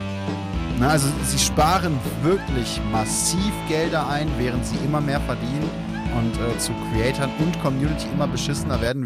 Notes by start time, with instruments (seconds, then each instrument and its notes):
Already playing: fingered electric bass G2, overdriven electric guitar G3 D4 G4
0.09 open hi-hat
0.26 snare, open hi-hat
0.53 fingered electric bass E2, overdriven electric guitar E3 B3 E4, kick, open hi-hat
0.70 fingered electric bass C2, overdriven electric guitar C3 G3 C4, kick, open hi-hat
0.97 fingered electric bass A1, overdriven electric guitar A2 E3 A3, open hi-hat
1.15 fingered electric bass C2, overdriven electric guitar C3 G3, snare
1.19 overdriven electric guitar C4
1.42 mid tom
1.50 floor tom
1.58 fingered electric bass A1, overdriven electric guitar A2 E3 A3, kick, open hi-hat
1.63 overdriven electric guitar C#4 E4
1.86 open hi-hat
2.03 fingered electric bass A1, snare, open hi-hat
2.31 fingered electric bass A1, open hi-hat
2.37 harmonica A5
2.48 fingered electric bass A1, overdriven electric guitar A2 E3 A3 C#4 E4, harmonica F#5, kick, open hi-hat
2.65 harmonica E5
2.76 fingered electric bass A1, kick, open hi-hat
2.83 harmonica C#5
2.92 fingered electric bass A1, harmonica B4, snare, open hi-hat
3.09 harmonica A4
3.19 fingered electric bass A1, open hi-hat
3.24 harmonica A4
3.38 fingered electric bass A1, overdriven electric guitar A2 E3 A3 C#4 E4, kick, open hi-hat
3.66 open hi-hat
3.82 fingered electric bass A1, snare, open hi-hat
4.09 fingered electric bass A1, open hi-hat
4.27 fingered electric bass A1, overdriven electric guitar A2 E3 A3 C#4 E4, kick, open hi-hat
4.55 fingered electric bass A1, kick, open hi-hat
4.71 fingered electric bass A1, snare, open hi-hat
4.99 fingered electric bass A1, open hi-hat
5.16 fingered electric bass A1, overdriven electric guitar A2 E3 A3 C#4 E4, kick, open hi-hat
5.45 open hi-hat
5.61 fingered electric bass A1, snare, open hi-hat
5.88 fingered electric bass A1, open hi-hat
5.94 harmonica A5
6.05 fingered electric bass A1, overdriven electric guitar A2 E3 A3 C#4 E4, harmonica F#5, kick, open hi-hat
6.22 harmonica E5
6.33 fingered electric bass A1, harmonica C#5, kick, open hi-hat
6.50 fingered electric bass A1, harmonica B4, snare, open hi-hat
6.69 harmonica A4
6.77 fingered electric bass A1, open hi-hat
6.84 harmonica A4
6.94 fingered electric bass A1, overdriven electric guitar A2 E3 A3 C#4 E4, kick, open hi-hat
7.22 open hi-hat
7.39 fingered electric bass A1, snare, open hi-hat
7.67 fingered electric bass A1, open hi-hat
7.84 fingered electric bass A1, overdriven electric guitar A2 E3 A3 C#4 E4, kick, snare
8.12 fingered electric bass A1, high tom
8.21 high tom
8.29 fingered electric bass A1, mid tom
8.57 fingered electric bass A1, floor tom
8.65 floor tom
8.73 fingered electric bass A1, overdriven electric guitar A2 E3 A3 C#4 E4, kick, crash